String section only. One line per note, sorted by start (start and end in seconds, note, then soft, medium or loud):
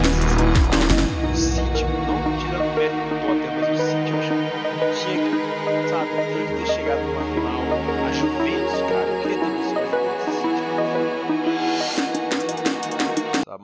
0.00 1.04 E3 medium
0.00 1.04 B3 medium
0.00 1.04 F#4 medium
0.00 1.03 G#4 medium
1.07 6.48 D#3 medium
1.07 3.77 A#3 medium
1.07 6.48 D#4 medium
1.07 3.77 F#4 medium
3.79 6.49 G#3 medium
3.79 9.21 A#4 medium
3.79 6.49 B4 medium
6.52 9.22 D#2 medium
6.52 9.22 F#3 medium
6.52 9.22 C#4 medium
6.52 11.93 G#4 medium
9.25 11.95 E3 medium
9.25 11.95 B3 medium
9.25 11.95 F#4 medium
11.97 13.43 D#3 medium
11.97 13.43 A#3 medium
11.97 13.43 D#4 medium
11.97 13.43 F#4 medium